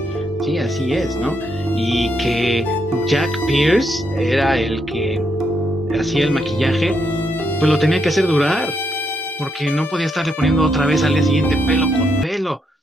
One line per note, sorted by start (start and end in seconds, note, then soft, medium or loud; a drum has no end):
0.00 0.36 G1 medium
0.00 0.13 G4 medium
0.00 0.12 D5 medium
0.15 0.38 A4 medium
0.40 0.86 G1 medium
0.40 0.86 F4 medium
0.66 0.90 E5 medium
0.91 1.37 C2 medium
0.91 1.14 E4 medium
0.91 1.42 E5 medium
1.16 1.62 F4 medium
1.40 1.87 G1 medium
1.40 1.91 F5 medium
1.67 1.89 E4 medium
1.91 2.37 C2 medium
1.91 2.37 F4 medium
1.91 2.63 F5 medium
2.41 2.87 G1 medium
2.41 2.64 G4 medium
2.65 2.89 A4 medium
2.65 2.77 A5 medium
2.90 3.37 G1 medium
2.90 3.37 F4 medium
2.90 4.36 B5 medium
3.42 3.86 D2 medium
3.42 3.64 E4 medium
3.67 4.11 F4 medium
3.91 4.36 G1 medium
4.17 4.39 E4 medium
4.40 4.85 D2 medium
4.40 4.86 F4 medium
4.90 5.35 G1 medium
4.90 5.13 G4 medium
5.16 5.38 A4 medium
5.40 5.85 G1 medium
5.40 5.85 F4 medium
5.90 6.34 A1 medium
5.90 6.12 E4 medium
6.15 6.59 F4 medium
6.15 6.42 B4 medium
6.40 6.85 G1 medium
6.40 6.92 C5 medium
6.65 6.87 E4 medium
6.89 7.34 A1 medium
6.89 7.34 F4 medium
6.89 7.41 E5 medium
7.39 7.84 G1 medium
7.39 7.62 G4 medium
7.39 7.89 F5 medium
7.65 7.87 A4 medium
7.90 9.62 G5 medium
9.66 10.44 D5 medium
10.41 10.87 C2 medium
10.41 10.87 C4 medium
10.41 11.46 C5 medium
10.41 frame drum medium
10.92 11.37 G2 medium
10.92 11.15 E4 medium
10.92 frame drum soft
11.18 11.63 D4 medium
11.42 11.88 C2 medium
11.42 11.94 G5 medium
11.42 frame drum medium
11.68 11.90 C4 medium
11.93 12.23 G2 medium
11.93 12.23 B3 medium
11.93 12.23 E5 medium
12.18 frame drum soft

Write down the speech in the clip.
Sí, así es, ¿no? Y que Jack Pierce era el que hacía el maquillaje, pues lo tenía que hacer durar, porque no podía estarle poniendo otra vez al día siguiente pelo por pelo.